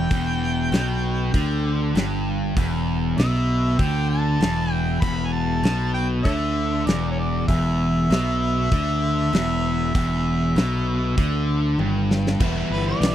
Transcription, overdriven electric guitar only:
0.11 E2
0.72 B2
1.34 D3
1.95 G2
2.57 E2
3.18 B2
3.79 D3
4.41 E2
5.02 E2
5.63 B2
6.25 D3
6.87 E2
7.48 E2
8.10 B2
8.72 D3
9.33 E2
9.95 E2
10.56 B2
11.18 D3
11.79 G2
12.40 E3 G3 B3 E4

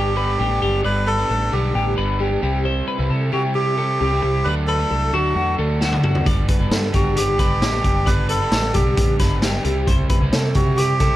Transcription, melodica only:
Already playing: G4
0.85 B4
1.07 A4
1.53 G4
3.33 F#4
3.55 G4
4.44 B4
4.67 A4
5.13 F#4
6.95 F#4
7.17 G4
8.06 B4
8.29 A4
8.74 G4
10.55 F#4
10.77 G4

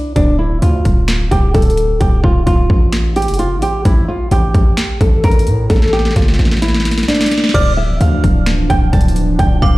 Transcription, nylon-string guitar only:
Already playing: D4
0.16 D4
0.39 E4
0.62 F4
1.31 G4
1.54 A4
2.00 G4
2.24 F4
2.46 F4
3.16 G4
3.39 F4
3.62 G4
3.85 E4
4.08 F4
4.32 G4
5.01 A4
5.24 A#4
5.70 A4
5.93 G4
6.16 F4
6.62 E4
7.08 D4
7.54 D5
7.77 E5
8.00 F5
8.70 G5
8.93 A5
9.39 G5
9.62 F5

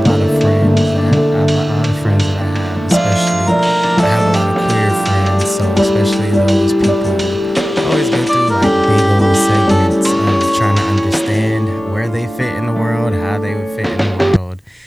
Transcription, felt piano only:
0.05 D3 A#3 A4
0.62 D3 A#3 A4
1.11 D3
1.17 A4
2.91 F3 D5 E5
3.48 F3 D5 E5
3.97 F3 E5
4.03 D5
5.76 G3 E4 D5
6.33 G3 E4 D5
6.82 G3 E4
6.88 D5
8.62 G3 C#4 A4
9.18 G3 C#4 A4
9.67 G3 C#4
9.73 A4
14.33 F3

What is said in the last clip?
lot of friends. I have a lot, a lot of friends that I have, especially. I have a lot of queer friends, so especially those people always go through like big old segments of trying to understand where they fit in the world, how they would fit in the world,